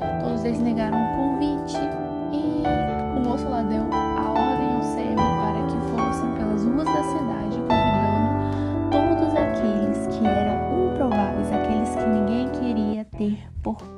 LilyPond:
\new Staff \with { instrumentName = "Grand piano" } { \time 3/4 \key e \dorian \tempo 4 = 70 << { <e'' g''>4 <fis'' a''>4 <e'' g''>4 | <d'' fis''>4. <g'' b''>8 <fis'' a''>4 | <g'' b''>4 <g'' cis'''>4 <g'' b''>4 | <e'' a''>4. <e'' g''>8 <cis'' e''>4 |
\key e \major <d'' fis''>4 <e'' gis''>8 <d'' fis''>8 <b' e''>4 | } \\ { e,16 g'16 d'16 g'16 d'16 e'16 g'16 d'16 g'16 d'16 e'16 b16 | d,16 a'16 d'16 a'16 d'16 e'16 a'16 d'16 a'16 d'16 e'16 b16 | e,16 g'16 cis'16 g'16 cis'16 e'16 g'16 cis'16 g'16 cis'16 e'16 b16 | g,,16 g'16 d'16 g'16 d'16 e'16 g'16 d'16 a,,16 fis'16 cis'16 fis'16 |
e,,16 fis'16 b16 fis'16 b16 d'16 fis'16 b16 fis'16 b16 d'16 gis16 | } >> }